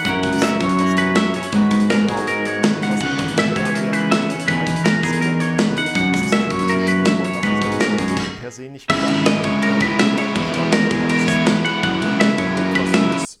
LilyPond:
<<
  \new Staff \with { instrumentName = "Clean electric guitar" } { \time 4/4 \key cis \dorian \tempo 4 = 163 fis''4 e''8 cis''8 ais'8 b'8 e''8 cis''8 | b'4 ais'8 gis'8 ais'8 cis''8 b'8 fis''8 | fis''4 e''8 cis''8 ais'8 b'8 e''8 cis''8 | b'4 ais'8 gis'8 ais'8 cis''8 b'8 fis''8 |
fis''4 e''8 cis''8 ais'8 b'8 e''8 cis''8 | b'4 ais'8 gis'8 r2 | e''4 dis''8 cis''8 ais'8 b'8 e''8 cis''8 | b'4 ais'8 gis'8 ais'8 cis''8 b'8 fis''8 |
fis''4 e''8 cis''8 ais'8 b'8 e''8 cis''8 | }
  \new Staff \with { instrumentName = "Clean electric guitar" } { \time 4/4 \key cis \dorian << { <fis cis' e' ais'>4 cis'8 cis''8 e'4 cis'8 cis'16 e'16 | <gis b dis' fis'>4 b8 fis'8 dis'4 b8 dis'8 | r4 b8 fis'16 gis'16 e'4 b8 cis'16 e'16 | <e b dis' gis'>4 b8 ais'8 dis'4 b8 dis'8 |
r4 ais8 cis''8 e'2 | <gis b dis' fis'>2 r2 | r1 | r1 |
r1 | } \\ { fis,8 fis2 fis4. | gis,8 gis2 gis4. | cis8 e2 e4. | e,8 e2 e4. |
fis,8 fis2 fis8 e,8 fis,8 | gis,8 gis8 gis,8 fis,8 r2 | r1 | r1 |
r1 | } >> }
  \new Staff \with { instrumentName = "Overdriven electric guitar" } { \time 4/4 \key cis \dorian r1 | r1 | r1 | r1 |
r1 | r1 | <cis gis cis' e'>8 <gis cis' e'>8 <cis gis cis' e'>4. <gis cis' e'>8 <cis gis cis' e'>8 <gis cis' e'>8 | <e gis b e'>8 <gis b e'>8 <e gis b e'>4. <gis b e'>8 <e gis b e'>8 <gis b e'>8 |
<fis, cis e ais e'>8 <e ais e'>8 <fis, cis e ais e'>4. <e ais e'>8 <cis e ais e'>8 <e ais e'>8 | }
  \new Staff \with { instrumentName = "Fingered electric bass" } { \clef bass \time 4/4 \key cis \dorian fis,8 cis,4 fis,2 r8 | gis,8 gis,4 gis,4. dis,8 cis,8 | cis,8 gis,,4 cis,2 r8 | e,8 e,4 e,2 r8 |
fis,8 cis,4 fis,2 r8 | gis,8 gis,4 fis,8 r2 | cis,8 gis,,4 cis,2 r8 | e,8 e,4 e,2 r8 |
fis,8 cis,4 fis,2 r8 | }
  \new DrumStaff \with { instrumentName = "Drums" } \drummode { \time 4/4 <hh bd>8 <hh bd>16 hh16 <hh sn>8 <hh bd>16 hh16 hh8 hh8 <hh sn>8 hh16 hh16 | <hh bd>8 <hh bd>16 hh16 <hh sn>8 <hh bd>16 hh16 hh8 hh8 <hh sn>8 <hh sn>16 hh16 | <cymc bd>8 <hh bd>16 hh16 <hh sn>8 <hh bd>16 hh16 hh8 hh8 <hh sn>8 hh16 hh16 | <hh bd>8 <hh bd>16 hh16 <hh sn>8 <hh bd>16 hh16 hh8 hh8 <hh sn>8 hh16 hh16 |
<hh bd>8 <hh bd>16 hh16 <hh sn>8 <hh bd>16 hh16 hh8 hh8 <hh sn>8 hh16 hh16 | <hh bd>8 <hh bd>16 hh16 <hh sn>8 <hh bd>16 hh16 <cymc bd>4 r4 | <cymc bd>8 cymr8 <cymr sn>8 <bd cymr>8 cymr8 <bd cymr>8 <cymr sn>8 cymr8 | <bd cymr>8 cymr8 <cymr sn>8 <bd cymr>8 cymr8 <bd cymr>8 <cymr sn>8 cymr8 |
<bd cymr>8 cymr8 <cymr sn>8 <bd cymr>8 cymr8 <bd cymr>8 <cymr sn>8 cymr8 | }
>>